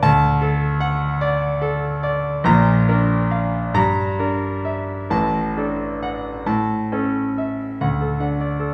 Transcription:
0.03 2.42 D2 medium
0.03 0.65 A5 loud
0.42 1.05 A4 medium
0.80 1.46 F#5 medium
1.21 1.87 D5 medium
1.62 2.28 A4 medium
2.03 2.45 D5 medium
2.44 3.69 A#1 medium
2.44 3.70 A#2 loud
2.44 3.14 A#5 loud
2.88 3.57 D4 medium
2.88 3.57 A#4 medium
3.31 3.74 F5 medium
3.74 5.06 G2 medium
3.74 4.46 A#5 loud
4.19 4.92 D4 medium
4.19 4.92 A#4 medium
4.65 5.11 E5 medium
5.10 6.41 A1 medium
5.10 6.41 A2 medium
5.10 5.83 A5 medium
5.57 6.27 D4 medium
5.57 6.28 A4 medium
6.03 6.46 F#5 medium
6.46 7.77 A2 medium
6.46 7.20 A5 medium
6.92 7.65 C#4 medium
6.92 7.65 A4 medium
7.38 7.81 E5 medium
7.81 8.73 D2 medium
7.81 8.12 F#5 medium
8.01 8.32 A4 medium
8.20 8.73 D4 soft
8.20 8.51 F#5 medium
8.40 8.71 D5 medium
8.60 8.73 A4 medium

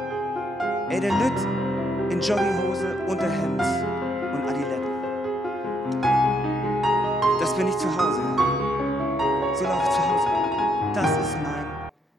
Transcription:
0.00 0.87 C3 soft
0.00 0.62 G#3 soft
0.00 1.12 C4 soft
0.00 0.36 F4 soft
0.00 0.10 G#4 medium
0.00 1.12 C5 medium
0.00 0.60 G5 medium
0.00 1.13 G#5 medium
0.00 1.10 A#5 medium
0.10 0.50 G#4 medium
0.36 0.76 F4 medium
0.60 1.01 G#3 soft
0.60 1.10 F5 medium
0.87 1.11 C3 medium
1.10 3.57 F1 medium
1.10 3.57 F2 medium
1.10 2.37 A#5 loud
1.35 1.69 G3 soft
1.57 1.90 C4 medium
1.77 2.09 E4 medium
1.98 2.30 G4 medium
2.19 2.51 C5 medium
2.37 2.71 G4 medium
2.37 3.19 G5 loud
2.58 2.91 C5 medium
2.79 3.12 G4 medium
2.99 3.32 E4 medium
3.19 3.53 G3 medium
3.19 3.60 E5 medium
3.40 3.61 C3 medium
3.59 6.00 F2 medium
3.59 6.04 F5 loud
3.81 4.13 G#3 medium
4.02 4.34 C4 medium
4.22 4.54 F4 medium
4.43 4.75 G#4 medium
4.62 4.95 C5 medium
4.82 5.16 G#4 medium
5.03 5.36 C5 medium
5.24 5.57 G#4 medium
5.44 5.77 F4 medium
5.64 5.96 G#3 medium
5.85 6.05 C3 medium
6.03 8.35 C2 medium
6.03 6.83 G#5 loud
6.24 6.56 G#3 medium
6.44 6.76 D#4 medium
6.63 6.95 G#3 medium
6.83 7.16 G#4 medium
6.83 7.23 A#5 loud
7.04 7.35 D#5 medium
7.22 7.54 G#4 medium
7.22 7.99 C6 loud
7.42 7.73 D#5 medium
7.60 7.92 G#4 medium
7.80 8.11 D#4 medium
7.99 8.31 G#3 medium
7.99 8.38 D#6 loud
8.20 8.39 C3 medium
8.38 11.04 C#2 medium
8.38 9.21 C#6 loud
8.59 8.92 G#3 medium
8.79 9.13 C#4 medium
8.99 9.34 E4 medium
9.19 9.56 G#4 medium
9.19 9.64 A#5 loud
9.42 9.78 C#5 medium
9.64 10.01 E5 medium
9.64 9.72 G#5 medium
9.73 9.80 A#5 medium
9.80 9.88 G#5 medium
9.86 10.24 C#5 medium
9.86 9.95 A#5 medium
9.94 10.03 G#5 medium
10.03 10.12 A#5 medium
10.08 10.48 G#4 medium
10.08 10.19 G#5 medium
10.18 10.28 A#5 medium
10.26 10.36 G#5 medium
10.32 10.72 E4 medium
10.32 10.44 A#5 medium
10.44 10.53 G#5 medium
10.52 10.61 A#5 medium
10.58 10.97 G#3 medium
10.58 11.06 G#5 medium
10.81 11.07 G#2 medium
11.00 11.89 D#1 medium
11.00 11.89 D#2 medium
11.00 11.89 D#3 medium
11.00 11.89 A#3 medium
11.00 11.89 D#4 medium
11.00 11.89 G5 loud

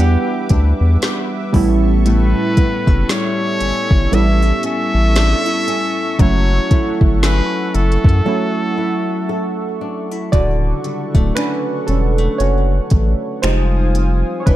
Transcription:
0.00 0.17 E2 medium
0.00 1.66 E3 medium
0.00 1.51 G3 medium
0.00 1.53 B3 medium
0.00 1.66 B3 medium
0.00 0.49 D4 medium
0.00 1.54 D4 medium
0.00 1.55 F#4 medium
0.00 0.99 G4 medium
0.00 1.02 G4 medium
0.00 1.50 B4 medium
0.00 6.15 E5 medium
0.00 1.55 F#5 medium
0.00 1.50 D6 medium
0.49 0.74 D2 medium
0.49 1.66 D4 medium
0.49 kick medium
0.49 closed hi-hat medium
0.81 0.97 E2 loud
1.02 2.09 G4 medium
1.02 snare loud
1.02 closed hi-hat medium
1.53 2.35 A1 loud
1.53 2.05 A2 medium
1.53 3.20 G3 medium
1.53 3.21 B3 medium
1.53 3.21 C#4 medium
1.53 3.22 E4 loud
1.53 10.29 A4 medium
1.53 10.29 C#6 medium
1.53 kick loud
1.53 open hi-hat medium
2.06 6.19 A2 medium
2.06 4.12 E4 medium
2.06 3.06 B4 loud
2.06 closed hi-hat medium
2.57 2.87 B3 medium
2.57 kick medium
2.57 closed hi-hat medium
2.87 3.04 F#1 medium
2.87 3.59 C#4 medium
2.87 kick loud
3.09 6.19 G3 medium
3.09 4.16 C#5 loud
3.09 snare loud
3.09 closed hi-hat medium
3.60 3.73 G1 soft
3.60 4.64 C#4 medium
3.60 closed hi-hat medium
3.91 4.08 G1 medium
3.91 kick loud
4.12 4.53 A1 medium
4.12 5.75 G3 medium
4.12 5.75 B3 medium
4.12 5.76 C#4 medium
4.12 4.42 D4 medium
4.12 5.76 E4 medium
4.12 6.67 A4 medium
4.12 4.65 E5 loud
4.12 closed hi-hat medium
4.42 5.15 E4 medium
4.63 5.67 C#4 medium
4.63 6.22 E5 loud
4.63 closed hi-hat medium
4.94 5.35 A1 medium
5.16 5.46 D4 medium
5.16 snare loud
5.16 closed hi-hat medium
5.46 6.31 E4 medium
5.67 7.22 C#4 medium
5.67 closed hi-hat medium
6.19 6.60 F#1 loud
6.19 7.82 F#3 medium
6.19 10.33 F#3 medium
6.19 7.82 A3 medium
6.19 7.83 C#4 medium
6.19 7.83 E4 medium
6.19 8.25 A4 medium
6.19 7.00 C#5 loud
6.19 10.29 E5 medium
6.19 10.29 F#5 medium
6.19 kick loud
6.19 closed hi-hat medium
6.71 7.73 E4 medium
6.71 kick medium
6.71 closed hi-hat medium
7.01 7.41 G1 medium
7.01 kick loud
7.23 10.73 C#4 medium
7.23 9.82 A4 medium
7.23 7.77 B4 loud
7.23 snare loud
7.23 closed hi-hat medium
7.74 7.98 F#1 medium
7.74 8.76 E4 medium
7.74 9.82 A4 medium
7.74 closed hi-hat medium
7.92 closed hi-hat soft
8.04 8.21 F#2 medium
8.04 kick loud
8.09 closed hi-hat soft
8.25 9.88 F#3 medium
8.25 9.89 A3 medium
8.25 9.89 C#4 medium
8.25 9.90 E4 medium
8.25 9.29 A4 medium
8.78 9.81 E4 medium
9.29 10.88 A4 medium
9.81 10.11 D4 medium
10.11 10.45 E4 medium
10.32 10.73 D1 loud
10.32 11.05 C#3 soft
10.32 13.55 D3 medium
10.32 11.05 F#3 medium
10.32 11.06 E4 medium
10.32 11.33 F#4 medium
10.32 13.40 A4 medium
10.32 11.39 D5 loud
10.32 13.40 F#5 medium
10.32 13.40 C#6 medium
10.32 kick loud
10.32 closed hi-hat medium
10.84 11.15 G3 medium
10.84 closed hi-hat soft
11.15 11.32 D1 medium
11.15 11.88 A3 soft
11.15 kick medium
11.35 12.39 C#4 medium
11.35 11.85 D4 medium
11.35 11.89 B4 loud
11.35 finger snap loud
11.35 closed hi-hat medium
11.87 12.29 E1 medium
11.87 12.18 G3 medium
11.87 12.37 C#4 medium
11.87 12.41 A4 medium
11.87 closed hi-hat medium
12.18 12.91 A3 soft
12.38 12.80 F#1 medium
12.38 13.55 C#4 medium
12.38 13.40 F#4 medium
12.38 13.46 C#5 medium
12.38 closed hi-hat medium
12.90 13.15 A1 loud
12.90 13.55 A3 medium
12.90 kick medium
12.90 closed hi-hat medium
13.42 14.24 F1 loud
13.42 14.46 F3 medium
13.42 14.15 G3 medium
13.42 14.16 G#3 medium
13.42 14.38 D#4 medium
13.42 14.43 C5 medium
13.42 14.46 C5 medium
13.42 14.46 F5 medium
13.42 14.46 G#5 medium
13.42 14.46 D#6 medium
13.42 finger snap loud
13.42 closed hi-hat medium
13.95 14.55 C4 medium
13.95 closed hi-hat medium
14.40 14.46 C#5 medium
14.46 14.55 E1 loud
14.46 14.55 E3 medium
14.46 14.55 D4 medium
14.46 14.55 B4 loud
14.46 14.55 B4 medium
14.46 14.55 E5 medium
14.46 14.55 D6 medium
14.46 kick loud
14.46 closed hi-hat medium

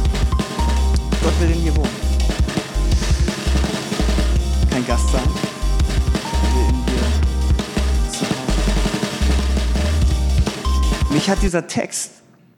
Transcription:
0.00 0.21 G1 medium
0.00 1.46 A#3 medium
0.00 7.19 C4 medium
0.00 1.46 D#4 medium
0.00 1.46 G4 medium
0.05 kick loud
0.05 open hi-hat medium
0.14 snare soft
0.22 kick medium
0.22 open hi-hat medium
0.32 0.38 C6 medium
0.32 kick loud
0.39 0.47 C6 medium
0.39 snare loud
0.39 open hi-hat medium
0.50 snare soft
0.58 0.96 C2 loud
0.58 0.86 A#5 medium
0.58 snare soft
0.58 open hi-hat medium
0.68 snare soft
0.76 open hi-hat medium
0.94 1.24 A#1 loud
0.94 kick loud
0.94 open hi-hat medium
1.12 snare loud
1.12 open hi-hat medium
1.22 1.47 D2 medium
1.22 snare medium
1.22 open hi-hat medium
1.26 snare medium
1.26 open hi-hat medium
1.31 open hi-hat medium
1.40 closed hi-hat soft
1.48 1.83 C2 loud
1.48 4.33 G#3 medium
1.48 4.33 D#4 medium
1.48 4.33 F4 medium
1.48 kick loud
1.48 open hi-hat medium
1.67 open hi-hat medium
1.76 kick medium
1.84 snare loud
1.84 open hi-hat medium
1.93 snare soft
2.02 2.22 C2 medium
2.02 open hi-hat medium
2.13 closed hi-hat soft
2.20 2.29 G1 loud
2.20 open hi-hat medium
2.29 snare soft
2.38 kick medium
2.38 open hi-hat medium
2.48 snare soft
2.57 snare loud
2.57 open hi-hat medium
2.74 3.09 G1 medium
2.74 open hi-hat medium
2.91 kick loud
2.91 open hi-hat medium
3.01 snare soft
3.10 kick loud
3.10 open hi-hat medium
3.20 kick medium
3.28 snare loud
3.28 open hi-hat loud
3.38 snare soft
3.45 3.62 C2 medium
3.45 snare soft
3.45 open hi-hat medium
3.55 snare medium
3.64 snare medium
3.64 open hi-hat medium
3.68 snare medium
3.68 open hi-hat medium
3.73 snare loud
3.73 open hi-hat medium
3.82 open hi-hat medium
3.91 snare soft
3.99 4.16 A#1 medium
3.99 snare loud
3.99 open hi-hat medium
4.08 snare loud
4.08 open hi-hat medium
4.18 4.34 A#1 medium
4.18 snare loud
4.18 open hi-hat medium
4.36 4.70 C2 loud
4.36 11.48 A#3 medium
4.36 11.48 D#4 medium
4.36 10.07 G4 medium
4.36 kick loud
4.36 open hi-hat medium
4.53 open hi-hat medium
4.63 kick loud
4.72 snare loud
4.72 open hi-hat medium
4.81 snare soft
4.90 5.09 C2 medium
4.90 5.40 C6 medium
4.90 open hi-hat medium
4.99 closed hi-hat soft
5.08 5.16 G1 medium
5.08 open hi-hat medium
5.16 snare soft
5.25 kick loud
5.25 open hi-hat medium
5.35 snare soft
5.43 snare loud
5.43 open hi-hat medium
5.62 5.96 G1 medium
5.62 open hi-hat medium
5.79 kick loud
5.79 open hi-hat loud
5.89 snare soft
5.97 kick loud
5.97 open hi-hat medium
6.07 kick loud
6.15 snare loud
6.15 open hi-hat loud
6.25 6.75 A#5 medium
6.25 snare soft
6.33 6.71 C2 medium
6.33 snare soft
6.33 open hi-hat medium
6.43 snare soft
6.51 open hi-hat medium
6.69 6.98 A#1 medium
6.69 kick loud
6.69 open hi-hat medium
6.87 snare loud
6.87 open hi-hat medium
6.96 7.22 D2 medium
6.96 snare loud
6.96 open hi-hat medium
7.01 snare loud
7.01 open hi-hat medium
7.05 open hi-hat medium
7.14 closed hi-hat soft
7.23 7.58 C2 loud
7.23 10.08 D4 medium
7.23 kick loud
7.23 open hi-hat medium
7.41 open hi-hat medium
7.50 kick medium
7.59 snare loud
7.59 open hi-hat medium
7.68 snare soft
7.77 7.96 C2 medium
7.77 snare loud
7.77 open hi-hat medium
7.87 snare soft
7.94 8.03 G1 loud
7.94 open hi-hat medium
8.04 closed hi-hat soft
8.13 open hi-hat medium
8.22 snare soft
8.31 snare loud
8.31 open hi-hat medium
8.48 8.84 G1 medium
8.48 snare loud
8.48 open hi-hat medium
8.58 snare loud
8.58 open hi-hat medium
8.66 snare loud
8.66 open hi-hat medium
8.76 snare loud
8.76 open hi-hat medium
8.85 snare loud
8.85 open hi-hat medium
8.94 snare loud
8.94 open hi-hat medium
9.03 snare loud
9.03 open hi-hat medium
9.13 snare soft
9.20 9.58 C2 medium
9.20 snare soft
9.20 open hi-hat medium
9.29 snare medium
9.38 snare loud
9.38 open hi-hat medium
9.48 snare soft
9.57 9.76 A#1 loud
9.57 snare loud
9.57 open hi-hat medium
9.75 10.09 D#2 loud
9.75 snare medium
9.75 open hi-hat medium
9.79 snare medium
9.79 open hi-hat medium
9.84 snare loud
9.84 open hi-hat medium
9.92 open hi-hat medium
10.01 kick loud
10.01 open hi-hat medium
10.11 10.45 C2 loud
10.11 11.48 C4 medium
10.11 11.48 G4 medium
10.11 kick loud
10.11 open hi-hat medium
10.29 open hi-hat medium
10.38 kick loud
10.46 snare loud
10.46 open hi-hat medium
10.56 snare soft
10.65 10.84 C2 medium
10.65 11.15 C6 medium
10.65 open hi-hat medium
10.74 closed hi-hat soft
10.83 10.91 G1 loud
10.83 open hi-hat medium
10.92 snare soft
11.00 kick loud
11.00 open hi-hat medium
11.11 snare soft
11.18 snare loud
11.18 open hi-hat medium
11.36 11.48 G1 medium
11.36 open hi-hat medium

